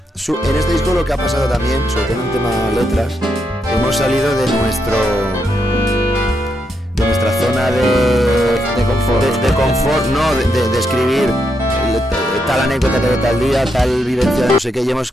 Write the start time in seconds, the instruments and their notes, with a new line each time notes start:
0.33 saxophone section A3 E4 G4 C5
0.43 upright bass F1, kick, open hi-hat
0.85 closed hi-hat
1.14 saxophone section C4 G4 A4, open hi-hat
1.18 saxophone section D5
1.26 upright bass C2, kick, open hi-hat
1.54 saxophone section G4, kick, ride
1.58 saxophone section A3 E4 C5
1.95 trumpet section A4 B4 D5 F5, open hi-hat
2.00 saxophone section G3 C4 E4 A4
2.10 upright bass B1, kick, open hi-hat
2.14 saxophone section F3 B3 D4 G4
2.52 closed hi-hat
2.79 upright bass F2, grand piano G#3 C4 D4 G4, open hi-hat
2.93 upright bass E2, kick, open hi-hat
3.08 snare
3.21 grand piano G#3 C4 D4 G4, trumpet section G#4 C5 D5 E5, snare
3.35 closed hi-hat
3.49 upright bass G2
3.63 upright bass E2, saxophone section C4 G4 A4 D5, trumpet section G4 A4 C5 G5, open hi-hat
3.77 upright bass A1, grand piano A3 C4 E4 G4, kick, open hi-hat
4.18 closed hi-hat
4.46 grand piano A3 C4 E4 G4, saxophone section C4 G4 A4 E5, snare, ride
4.61 upright bass E1
4.88 saxophone section C4 G4 A4 D5, trumpet section G4 A4 C5 E5
5.02 closed hi-hat
5.33 saxophone section A3 E4 G4 C5
5.41 upright bass G1, saxophone section A#4, kick, open hi-hat
5.47 saxophone section A3 D4 F4 B4
5.72 grand piano A3 B3 D4 F4
5.87 closed hi-hat
6.14 trumpet section G4 A4 B4 F5, open hi-hat
6.28 upright bass D2, kick, open hi-hat
6.70 upright bass F2, closed hi-hat
6.97 saxophone section A#3 F4 G#4 C#5, kick, ride
7.11 upright bass F#2
7.40 snare
7.53 closed hi-hat
7.81 upright bass G2, grand piano G#3 A#3 C#4 F4, saxophone section C#4 G#4 A#4 D#5, open hi-hat
7.95 upright bass C#2, kick, open hi-hat
8.26 saxophone section A#3 F4 G#4 C#5
8.36 upright bass F#1, closed hi-hat
8.64 saxophone section A#3 F4 A4 D5, trumpet section G4 A4 A#4 F5
8.78 upright bass G1, kick, open hi-hat
9.07 grand piano A#3 D4 F4 A4
9.18 upright bass G2, closed hi-hat
9.48 saxophone section C4 G4 A#4 E5, kick, ride
9.61 upright bass C2
9.92 saxophone section C4 G4 A#4 D5
10.04 closed hi-hat
10.31 saxophone section A3 E4 G4 C5, trumpet section F4 G4 A4 E5, open hi-hat
10.44 upright bass F2, kick, open hi-hat
10.87 trumpet section G4 A4 E5, closed hi-hat
11.15 grand piano G3 A3 C4 E4, saxophone section C4 G4 A4 D5, muted upright bass stroke, open hi-hat
11.27 upright bass C2, kick, open hi-hat
11.59 saxophone section C4 G4 A4 E5
11.69 trumpet section F4 G4 A4 E5, closed hi-hat
11.98 open hi-hat
12.12 upright bass E2, saxophone section G3 D4 E4 A#4, trumpet section E4 G4 A#4 D5, kick, open hi-hat
12.42 saxophone section A3 D4 F4 C5
12.54 saxophone section A#3 E4 D5, closed hi-hat
12.58 saxophone section G4
12.81 grand piano G3 A#3 C#4 E4, saxophone section A#3 E4 G4 C#5, trumpet section G4 A4 A#4 C#5, kick, ride
12.96 upright bass A1
13.51 snare
13.65 snare
13.79 upright bass D2, kick, crash
14.21 upright bass E2, grand piano F3 G3 A3 C4 E4, kick, hi-hat pedal, ride
14.25 tenor saxophone D4
14.35 snare
14.49 saxophone section F3 C4 E4 G4, tenor saxophone C4, snare, ride